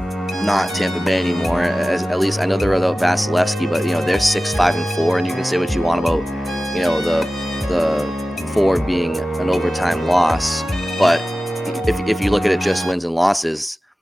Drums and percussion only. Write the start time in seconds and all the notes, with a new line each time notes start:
0.10 cabasa
0.29 cabasa, claves
0.49 cabasa
0.68 cabasa
0.87 cabasa
1.06 snare, cabasa
1.45 kick, cabasa, claves
1.64 cabasa
1.83 cabasa
2.03 cabasa
2.21 cabasa
2.41 cabasa
2.60 kick, cabasa, claves
2.99 cabasa
3.18 cabasa
3.37 cabasa
3.56 cabasa
3.75 cabasa, claves
3.81 cabasa
3.88 cabasa
3.94 cabasa
4.01 cabasa
4.08 cabasa
4.14 kick, snare, cabasa
4.52 kick, cabasa
4.71 cabasa
4.91 cabasa, claves
5.10 cabasa
5.29 cabasa
5.49 cabasa
5.68 kick, cabasa
6.06 kick, cabasa, claves
6.26 cabasa
6.45 cabasa
6.65 cabasa
6.84 cabasa
7.03 cabasa
7.22 snare, cabasa, claves
7.61 kick, cabasa
7.80 cabasa
7.99 cabasa
8.19 cabasa
8.38 cabasa, claves
8.57 cabasa
8.76 kick, cabasa
9.15 cabasa
9.34 cabasa
9.53 cabasa, claves
9.82 cabasa
9.91 cabasa
10.11 cabasa
10.30 kick, snare, cabasa
10.69 kick, cabasa, claves
10.73 claves
10.78 claves
10.83 claves
10.88 cabasa, claves
10.93 claves
10.98 claves
11.03 claves
11.08 cabasa
11.27 cabasa
11.46 cabasa
11.56 cabasa
11.65 cabasa
11.75 cabasa
11.84 kick, cabasa
12.22 kick, cabasa
12.42 cabasa
12.61 cabasa, claves
12.80 cabasa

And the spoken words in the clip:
not Tampa Bay anymore. As at least I know they're without Vasilevskiy, but you know they're six, five, and four, and you can say what you want about you know the the four being an overtime loss, but if if you look at it just wins and losses,